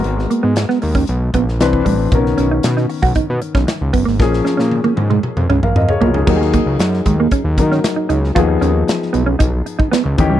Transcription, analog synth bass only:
X:1
M:4/4
L:1/16
Q:1/4=115
K:Gb
V:1 name="Analog synth bass" clef=bass
A,,,2 z A,,2 z E,,2 C,,2 B,,,2 =C,,2 =A,,,2 | =B,,,2 B,,,2 =B,,2 z B,,, B,, B,, z B,,, z ^C,, ^F,,, A,,, | B,,,2 z B,,2 z A,,2 z F,, D,, B,,, F,, z C,, D,, | E,,3 D,, G,,2 E,,2 z E,, E,2 z2 D,,2 |
E,,2 E,,2 z2 C,,2 C,,2 z3 D,, E,, D,, |]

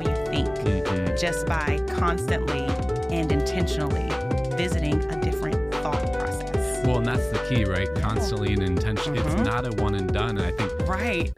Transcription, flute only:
X:1
M:4/4
L:1/8
Q:1/4=148
K:Em
V:1 name="Flute"
e3 d4- d | z g z2 f4 | e3 g3 f e | z g z2 f4 |
e3 d4- d | z8 | z8 |]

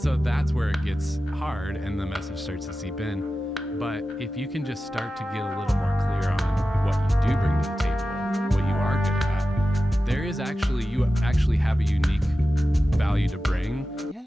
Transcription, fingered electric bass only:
X:1
M:4/4
L:1/8
Q:1/4=85
K:Gm
V:1 name="Fingered electric bass" clef=bass
D,,8- | D,,8 | G,,,3 G,,,2 D,, z2 | G,,,3 G,,, z3 B,,, |
D,,3 D,,2 A,,, z2 |]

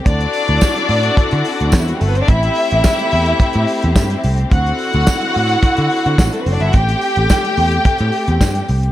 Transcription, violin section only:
X:1
M:4/4
L:1/16
Q:1/4=108
K:Ador
V:1 name="Violin section"
[Dd]12 z/2 E/2 F/2 [G,G]/2 [A,A]/2 [B,B]/2 [Cc]/2 [Dd]/2 | [Ee]12- [Ee]2 z2 | [Ff]12- [Ff]/2 z/2 [A,A]/2 [B,B]/2 [Cc]/2 [Dd]/2 [Ee]/2 [Ff]/2 | [Gg]12- [Gg]2 z2 |]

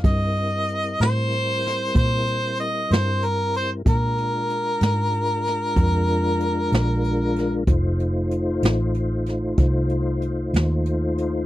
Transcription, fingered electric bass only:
X:1
M:12/8
L:1/8
Q:3/8=63
K:Fmix
V:1 name="Fingered electric bass" clef=bass
G,,3 A,,3 B,,3 G,,3 | B,,3 _A,,3 F,,3 B,,,3 | F,,,3 A,,,3 C,,3 E,,3 |]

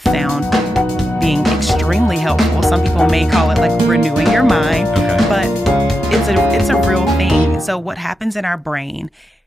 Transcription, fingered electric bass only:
X:1
M:4/4
L:1/16
Q:"Swing 16ths" 1/4=128
K:Ebm
V:1 name="Fingered electric bass" clef=bass
=B,,,2 z B,,, B,,,2 B,,,2 B,,,2 B,,,2 D,,2 E,,2- | E,,2 z E,, E,,2 E,,2 E,,2 E,,2 E,,2 B,,,2- | B,,,2 z B,,, B,,,2 B,,,2 B,,,2 B,,,2 B,,,2 C,,2 | D,,2 z D,, D,,2 D,,2 D,,2 D,,2 E,,2 E,,2 |
z16 |]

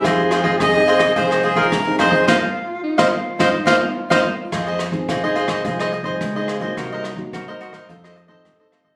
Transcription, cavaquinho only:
X:1
M:4/4
L:1/16
Q:1/4=107
K:Fm
V:1 name="Cavaquinho"
[FAce]2 [FAce] [FAce] z [Ace] [FAce] [Ace] [FAce] [Ace] [FAce] [FAce] z2 [FAce] [Ace] | [cef] z4 [cef] z2 [cef] z [cef] z2 [cef] z2 | [FAce] [Ace] z2 [FAce] [Ace] [FAce] [Ace] [FAce] [Ace] z [Ace]2 [Ace] [FAce] [Ace] | [_GBce] [Bce] z2 [GBce] [Bce] [GBce] [Bce] [F=Ace] [Ace] z [Ace]2 [Ace] [FAce] [Ace] |]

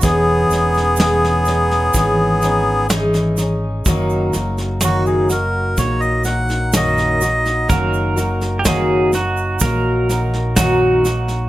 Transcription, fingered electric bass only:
X:1
M:4/4
L:1/8
Q:1/4=63
K:D#phr
V:1 name="Fingered electric bass" clef=bass
E,,, E,,,3 G,,,4 | F,,, F,,,3 A,,,4 | F,,,4 A,,,4 |]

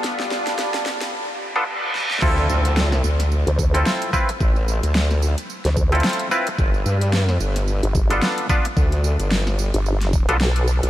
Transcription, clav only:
X:1
M:4/4
L:1/16
Q:"Swing 16ths" 1/4=110
K:Ddor
V:1 name="Clav"
z8 z3 [B,DFA] z4 | [CEFA]6 z4 z [CEFA]3 [CEFB] z | z8 z3 [CEFA]3 [CEFB] z | z8 z3 [B,DFA]3 [B,DFB] z |
z8 z3 [B,DFA] z4 |]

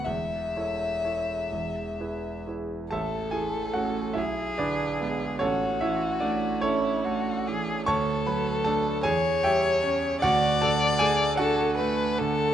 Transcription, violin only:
X:1
M:6/8
L:1/8
Q:3/8=49
K:A
V:1 name="Violin"
e4- e z | A3 G3 | F3 E F G | A3 c3 |
d3 A B A |]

